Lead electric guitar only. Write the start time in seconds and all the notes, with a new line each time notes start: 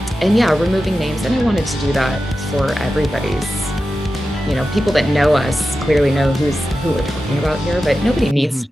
1.40 C#4 C#5
1.59 D4 D5
2.12 B3 B4
2.31 B3 B4
2.50 D4 D5
2.85 D4 D5
3.25 F#4 F#5
3.42 E4 E5
3.62 F#4 F#5
3.79 G4 G5
4.34 E4 E5
4.53 F#4 F#5
5.07 D4 D5
5.23 D4 D5
5.44 F#4 F#5
5.79 F4 F5
6.16 A4 A5
6.34 F4 F5
6.52 G4 G5
6.72 A4 A5
7.29 F4 F5
7.45 A4 A5
8.01 G4 G5